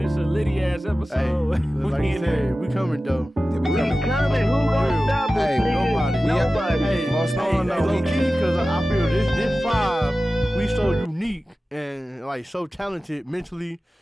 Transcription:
0.04 D2 F3 D4 E4 C5
0.46 C2
0.88 D2
1.16 D2
1.58 D2
1.99 C2 F3 D4 E4 G4
2.13 muted slap bass stroke
2.26 B1 A3 C#4 D4 B4
2.68 B2
3.09 D#2
3.36 E2 F#3 C#4 D4 G#4
3.66 F#5
3.78 E2 E5
3.91 F#1 F#5
4.19 G#1 F#3 C#4 D4 F#4 E5
4.46 A1 A3 C#4 E4 A4
4.88 G#1 A5
5.29 A1 G5
5.58 A#1 G3 C#4 E4 A#4
5.99 A#1 F#5
6.14 E5
6.41 G1 G3 C#4 E4 C#5
6.55 D5, muted slap bass stroke
6.68 B1 A3 D4 F4 B4
7.11 B2
7.52 B1
7.77 E2 G#3 D4 E4 C5
8.06 D5
8.20 E2 C5
8.60 E2 G#3 D4 E4 C5 D5
8.90 A1 A3 C4 G4 C5
9.10 C5
9.28 G1 C5
9.70 A1 B4
10.01 A1
10.43 A1
10.82 G1 A3 C4 G4 A4
10.98 muted slap bass stroke

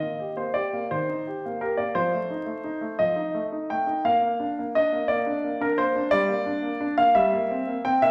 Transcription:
Already playing: D#5
0.02 A#3
0.20 G4
0.36 A#3 C5
0.54 G4 D5
0.73 A#3
0.91 D#3 C5
1.09 D#4
1.27 G4
1.46 A#3
1.61 G4 A#4
1.77 A#3 D5
1.95 F3 C5
2.14 A3
2.30 D#4
2.46 A3
2.64 D#4
2.81 A3
2.99 F3 D#5
3.16 D#4
3.34 A3
3.52 D#4
3.70 A3 G5
3.87 D#4
4.05 A#3 F5
4.22 A#3
4.40 D4
4.59 A#3
4.75 D4 D#5
4.92 A#3
5.08 A#3 D5
5.26 D4
5.44 A#3
5.61 D4 A#4
5.78 A#3 C5
5.96 D4
6.11 G3 D5
6.29 A#3
6.46 D4
6.63 A#3
6.81 D4
6.98 A#3 F5
7.15 G3 E5
7.33 A#3
7.51 C4
7.67 A#3
7.85 C4 G5
8.02 A#3 E5

